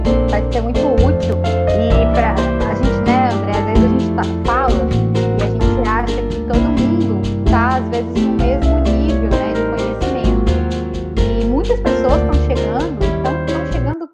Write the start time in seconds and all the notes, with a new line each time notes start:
0.05 A#1 A#3 C4 D4 A4 C5, kick, cross-stick, snare
0.28 snare
0.51 snare
0.74 F2 A3 C4 D4 A4 C5, kick, cross-stick, snare
0.98 F2 F3, kick, snare
1.20 F2, snare
1.44 D4 A4 C5 F5, cross-stick, snare
1.67 D#5, kick, snare
1.90 C2 C3 E3 A#3 D4 E4 G4 E5, kick, snare
2.14 D5, snare
2.36 A#3 E4 G4 C5, cross-stick, snare
2.60 G2 B4, kick, snare
2.83 G2 G3 A#4, kick, snare
3.06 G2 A#3 D4 E4 G4, cross-stick, snare
3.29 G4, snare
3.52 A4, kick, snare
3.75 F2 F3 G3 A3 E4 G4, kick, cross-stick, snare
3.99 snare
4.22 snare
4.44 C2 C4 F#4 A#4, kick, cross-stick, snare
4.68 D2 D3 A#3 C4 F#4, kick, snare
4.91 A1, snare
5.14 C4 F#4 A#4, cross-stick, snare
5.38 kick, snare
5.60 G1 G3 A#3 D4 F4 A4 A#4, kick, snare
5.84 snare
6.07 D4 F4 A#4, cross-stick, snare
6.30 D2, kick, snare
6.53 C2 C3 A#3 D4 E4, kick, snare
6.77 G2 A#3 D4 E4, cross-stick, snare
7.00 snare
7.23 kick, snare
7.45 F2 F3 G3 A3 E4 G4, kick, cross-stick, snare
7.70 snare
7.92 snare
8.15 C2 A3 E4 G4, kick, cross-stick, snare
8.39 C2 C3 F5, kick, snare
8.62 C2 E5, snare
8.85 A3 E4 G4 D5, cross-stick, snare
9.08 C#5, kick, snare
9.31 A1 A2 G3 C4 D#4 C5, kick, snare
9.54 A#4, snare
9.77 G3 C4 D#4 G4, cross-stick, snare
10.00 D#2 F#3 C4 F4 F#4, kick, snare
10.24 G#1 G#2 F#3 A#3 C4 F4, kick, snare
10.46 D#2 F#3 C4 F4, cross-stick, snare
10.70 snare
10.93 kick, snare
11.16 G1 G3 C4 F4 A#4, kick, cross-stick, snare
11.40 snare
11.63 snare
11.85 D2 A#3 C4 F4 A4 A#4 C5, kick, cross-stick, snare
12.09 D2 D3 D5, kick, snare
12.32 D2, snare
12.55 C4 F4 A#4, cross-stick, snare
12.78 kick, snare
13.01 D#2 D#3 G3 C#4 E4 G4, kick, snare
13.24 C5, snare
13.47 C#4 E4 G4 C#5, cross-stick, snare
13.71 A#1, kick, snare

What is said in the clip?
Vai ser muito útil e para a gente, né, André, às vezes a gente tá, fala e a gente acha que todo mundo está às vezes no mesmo nível, né, de conhecimento. E muitas pessoas estão chegando e estão chegando